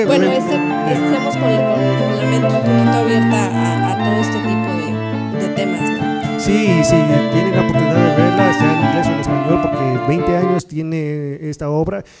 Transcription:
<<
  \new Staff \with { instrumentName = "Violin" } { \time 3/4 \key d \minor \tempo 4 = 136 d''8 f''8 a''8 g''8 f''4 | e''4 d''4 c''8 e''16 e''16 | d''8 g''8 bes''8 a''8 g''4 | bes''4 a''4. r8 |
d''8 f''8 a''8 g''8 f''4 | e''4 d''4 c''8 e''16 e''16 | d''8 g''8 bes''8 a''8 g''8 e''8 | e''4 d''4 r4 | }
  \new Staff \with { instrumentName = "Violin" } { \time 3/4 \key d \minor d'8 f'8 d'8 f'8 d'8 f'8 | e'8 c'8 e'8 c'8 e'8 c'8 | g'8 bes'8 g'8 bes'8 e'8 g'8 | f'8 a'8 f'8 a'8 e'8 a'8 |
d'8 d'8 d'8 d'8 d'8 d'8 | e'8 e'8 e'8 e'8 e'8 e'8 | g'8 g'8 g'8 g'8 e'8 e'8 | f'8 f'8 f'8 f'8 f'8 f'8 | }
  \new Staff \with { instrumentName = "Viola" } { \time 3/4 \key d \minor f8 a8 f8 a8 f8 a8 | c'8 a8 c'8 a8 c'8 a8 | bes8 d'8 bes8 d'8 bes8 d'8 | a8 d'8 a8 d'8 a8 cis'8 |
a8 a8 a8 a8 a8 a8 | a8 a8 a8 a8 a8 a8 | d'8 d'8 d'8 d'8 cis'8 cis'8 | d'8 d'8 d'8 f'8 a'8 g'8 | }
  \new Staff \with { instrumentName = "Cello" } { \clef bass \time 3/4 \key d \minor d4 d4 d4 | c4 c4 c4 | bes,4 bes,4 bes,4 | a,4 a,4 a,4 |
d8 d8 d8 d8 d8 d8 | c8 c8 c8 c8 c8 c8 | bes,8 bes,8 bes,8 bes,8 a,8 a,8 | d8 d8 d8 d8 d8 d8 | }
>>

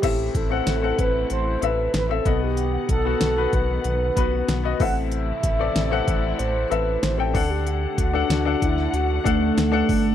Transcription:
<<
  \new Staff \with { instrumentName = "Soft synth lead" } { \time 4/4 \key a \dorian \tempo 4 = 94 g'8 a'4 b'8 c''8 b'8 b'16 a'8 g'16~ | g'8 a'4 b'8 b'4 r8 fis''8 | e''2 c''8 b'8 c''16 a'8 g'16~ | g'8 fis'4 e'8 fis'8 a4. | }
  \new Staff \with { instrumentName = "Upright piano" } { \time 4/4 \key a \dorian <c' a' e''>8. <c' a' fis''>8 <c' a' fis''>4 r16 <c' a' e''>8. <c' a' e''>16 <b dis'' fis''>8~ | <b dis'' fis''>8 r16 <b fis' a'>8 <b fis' b'>4 r16 <b fis' b'>8. <b fis' dis''>16 <c' a' e''>8~ | <c' a' e''>8 r16 <c' a' d''>8 <c' a' fis''>4 r16 <c' a' e''>8. <c' a' g''>16 <d' a' fis''>8~ | <d' a' fis''>8 r16 <d' a' fis''>8 <d' a' fis''>4 r16 <d' a' fis''>8. <d' a' fis''>8. | }
  \new Staff \with { instrumentName = "Upright piano" } { \clef bass \time 4/4 \key a \dorian a,4. r2 b,8~ | b,4 r2 r8 a,8~ | a,4 r2 r8 d8~ | d4 r2. | }
  \new Staff \with { instrumentName = "String section" } { \time 4/4 \key a \dorian <c e a e'>2.~ <c e a e'>8 <dis b fis''>8~ | <dis b fis''>2.~ <dis b fis''>8 <c e a e'>8~ | <c e a e'>2.~ <c e a e'>8 <d a fis''>8~ | <d a fis''>1 | }
  \new Staff \with { instrumentName = "Analog synth bass" } { \clef bass \time 4/4 \key a \dorian a,,8 a,,8 a,,8 a,,8 a,,8 a,,8 a,,8 b,,8~ | b,,8 b,,8 b,,8 b,,8 b,,8 b,,8 b,,8 a,,8~ | a,,8 a,,8 a,,8 a,,8 a,,8 a,,8 a,,8 d,8~ | d,8 d,8 d,8 d,8 d,8 d,8 d,8 g,,8 | }
  \new DrumStaff \with { instrumentName = "Drums" } \drummode { \time 4/4 <cymc hh bd>8 <hh bd>8 <hh sn>8 <hh bd>8 hh8 hh8 <hh sn>8 <hh bd>8 | hh8 <hh bd>8 <hh sn>8 <hh bd>8 hh8 <hh bd>8 <hh sn>8 <hho bd>8 | hh8 <hh bd>8 <hh sn>8 <hh bd>8 hh8 hh8 <hh sn>8 <hho bd>8 | hh8 <hh bd>8 <hh sn>8 <hh bd>16 sn16 hh8 <hh bd>8 <hh sn>8 <hho bd>8 | }
>>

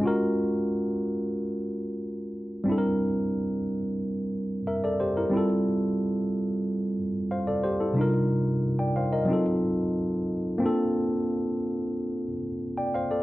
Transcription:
\new Staff \with { instrumentName = "Tine electric piano" } { \time 4/4 \key f \major \tempo 4 = 91 << { r1 | r2. <bes' e''>16 <a' d''>16 <g' c''>16 <e' bes'>16~ | <e' bes'>16 r2 r8. <c'' f''>16 <a' d''>16 <g' c''>16 <e' a'>16~ | <e' a'>16 r4 <d'' g''>16 <c'' f''>16 <bes' ees''>8 r4. r16 |
r2. r16 <d'' g''>16 <c'' f''>16 <a' d''>16 | } \\ { <aes des' f' ges' bes'>1 | <g c' d' e' a' bes'>2. r4 | <g c' e' f' a'>1 | <c g d' ees' f' bes'>2 <ges c' ees' f' a'>2 |
<bes c' d' f' a'>1 | } >> }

